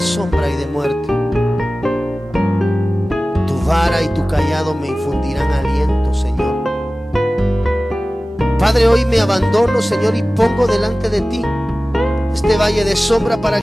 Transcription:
Already playing: upright bass F2, nylon-string guitar A#2 F3 G#3 D4, hollow-body jazz guitar C5
0.32 upright bass D#2, nylon-string guitar D#3 A#3 D4 G4, hollow-body jazz guitar A#4
0.84 hollow-body jazz guitar G#4
1.09 upright bass A#1, nylon-string guitar A#3 D4 G4, hollow-body jazz guitar G4
1.32 upright bass A#1, nylon-string guitar A#2, hollow-body jazz guitar G#4
1.58 upright bass A#1, hollow-body jazz guitar A#4
1.83 nylon-string guitar A#3 D4 G4, hollow-body jazz guitar C5
2.34 upright bass G2, nylon-string guitar G2 F3 A#3 C#4, hollow-body jazz guitar A#4
2.61 hollow-body jazz guitar G4
3.10 upright bass C#3, nylon-string guitar A#3 E4 G#4, hollow-body jazz guitar G#4
3.35 upright bass F#2, nylon-string guitar F#3
3.61 upright bass C#2
3.84 upright bass G#1, nylon-string guitar A#3 E4 G#4, hollow-body jazz guitar C5
4.10 upright bass F#1
4.36 upright bass F2, nylon-string guitar F3 C4 D#4 G#4, hollow-body jazz guitar A#4
4.89 hollow-body jazz guitar G#4
5.12 upright bass C2, nylon-string guitar C4 D#4 G#4
5.37 upright bass C2, nylon-string guitar C3, hollow-body jazz guitar A#4
5.62 upright bass C2, hollow-body jazz guitar A#4
5.88 nylon-string guitar C4 D#4 G#4
6.37 upright bass D2, nylon-string guitar D3 C4 F4 G#4, hollow-body jazz guitar G#4
6.66 hollow-body jazz guitar C5
7.13 upright bass G#2, nylon-string guitar B3 F4, hollow-body jazz guitar B4
7.38 upright bass G1, nylon-string guitar G3
7.63 upright bass D2, hollow-body jazz guitar B4
7.90 nylon-string guitar B3 F4, hollow-body jazz guitar G4
8.39 upright bass C2, nylon-string guitar C3 D#3 A#3 D4, hollow-body jazz guitar A#4
8.92 hollow-body jazz guitar C5
9.16 upright bass G2, nylon-string guitar D#3 A#3 D4
9.41 upright bass G2, nylon-string guitar G2, hollow-body jazz guitar A#4
9.66 upright bass G2, hollow-body jazz guitar C5
9.92 nylon-string guitar D#3 A#3 D4, hollow-body jazz guitar C5
10.42 upright bass F#1, nylon-string guitar F#3 A#3 E4 G#4, hollow-body jazz guitar A#4
10.69 hollow-body jazz guitar C5
11.18 upright bass C#2, nylon-string guitar A#3 E4 G#4
11.43 upright bass C#2, nylon-string guitar C#3, hollow-body jazz guitar A#4
11.69 upright bass C#2
11.94 nylon-string guitar A#3 E4 G#4, hollow-body jazz guitar C5
12.44 upright bass F1, nylon-string guitar F3 C4 D#4 G#4, hollow-body jazz guitar A#4
12.86 hollow-body jazz guitar G#4
12.95 hollow-body jazz guitar G#4
13.20 upright bass C2, nylon-string guitar C4 D#4 G#4
13.45 upright bass C2, nylon-string guitar C3, hollow-body jazz guitar A#4

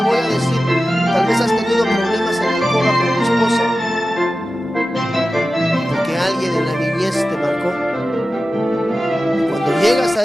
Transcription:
Already playing: double bass section E2, cello section G3, french horn section A#3 G4, trumpet G4, violin section G5, flute G5
0.09 cello section E3, bassoon A#3, trumpet E4, viola section E4, clarinet G4, oboe C5, violin section E5 E6, flute E5
0.28 timpani F2, double bass section F2, cello section C3, french horn section A3 F4, trumpet C4, viola section C4, violin section C5 C6, flute C5
0.67 cello section E3, bassoon A3, trumpet E4, viola section E4, clarinet F4, oboe C5, flute E5, violin section E5 E6
0.87 double bass section C2, cello section F3, french horn section A#3 E4, trumpet F4, viola section F4, flute F5, violin section F5 F6
1.06 cello section G3, trumpet G4, viola section G4, flute G5, violin section G5 G6
1.27 bassoon A#3, cello section A#3, clarinet E4, trumpet A#4, viola section A#4, oboe C5, flute A#5, violin section A#5 A#6
1.46 double bass section F2, cello section A3, french horn section C4 F4, trumpet A4, viola section A4, flute A5, violin section A5 A6
1.65 cello section A#3, trumpet A#4, viola section A#4, flute A#5, violin section A#5 A#6
1.84 cello section G3, bassoon A3, clarinet F4, viola section G4, trumpet G4, oboe C5, flute G5, violin section G5 G6
2.04 cello section A3, viola section A4, trumpet A4, violin section A5 A6, flute A5
2.41 bassoon A3, cello section C4, clarinet F4, oboe C5, viola section C5, trumpet C5, flute C6, violin section C6 C7
2.61 timpani F2, double bass section F2, french horn section D4, cello section D4, viola section D5, trumpet D5, violin section D6 D7, flute D6
2.80 cello section C4, trumpet C5, viola section C5, violin section C6 C7, flute C6
3.00 bassoon F3, clarinet F4, oboe D5
3.20 double bass section F2, cello section A#3, trumpet A#4, viola section A#4, violin section A#5 A#6, flute A#5
3.57 bassoon F3, clarinet F4, oboe D5
3.76 double bass section F2, cello section A3, french horn section C4 F4, trumpet A4, viola section A4, flute A5, violin section A5 A6
4.16 bassoon F3, clarinet F4, oboe C5
4.36 double bass section G1, french horn section E4
4.75 bassoon A#3, clarinet E4, oboe C5
4.94 double bass section A1, cello section C3, trumpet C4, viola section C4, french horn section F4, flute C5, violin section C5 C6
5.13 cello section E3, trumpet E4, viola section E4, flute E5, violin section E5 E6
5.32 cello section D3, bassoon A3, trumpet D4, viola section D4, clarinet F4, oboe C5, flute D5, violin section D5 D6
5.51 double bass section A#1, cello section E3, french horn section G3 D4, trumpet E4, viola section E4, flute E5, violin section E5 E6
5.72 cello section C3, trumpet C4, viola section C4, flute C5, violin section C5 C6
5.92 cello section D3, bassoon G3, clarinet D4, trumpet D4, viola section D4, oboe A#4, flute D5, violin section D5 D6
6.12 double bass section C2, cello section C3, french horn section A3 F4, trumpet C4, viola section C4, flute C5, violin section C5 C6
6.53 bassoon A3, clarinet F4, oboe C5
6.73 double bass section C2, french horn section G3 E4, oboe D5
6.94 oboe C5
7.13 bassoon G3, clarinet E4, viola section E4, oboe D5, violin section E5, flute E5
7.33 double bass section F1, cello section F2, bassoon F3, french horn section A3 F4, viola section D4, clarinet A4, violin section D5 A5, flute D5, oboe F5
7.54 double bass section F1, cello section F2, violin section A5
7.74 double bass section F1, cello section F2, violin section A5
7.92 double bass section C2, cello section C3, bassoon E3, french horn section G3 E4, viola section C4, clarinet G4, flute C5, violin section C5 E5, oboe E5
8.12 double bass section C2, cello section C3, viola section A#3, violin section A#4 E5, flute A#4
8.32 double bass section C2, cello section C3, viola section G3, flute G4, violin section G4 E5
8.51 double bass section C#2, cello section C#3, french horn section G3 E4, viola section A3, flute A4, violin section A4 G5
8.72 double bass section C#2, cello section C#3, violin section G5
8.90 double bass section C#2, cello section C#3, viola section F4, flute F5, violin section F5 G5
9.09 double bass section C#2, cello section C#3, french horn section G3 E4, viola section E4, violin section E5 G5, flute E5
9.29 double bass section C#2, cello section C#3, violin section G5
9.48 double bass section C#2, cello section C#3, viola section G4, violin section G5, flute G5
9.67 double bass section D2, bassoon D3, cello section D3, french horn section F3 D4, viola section F4, clarinet A4, oboe D5, violin section F5, flute F5

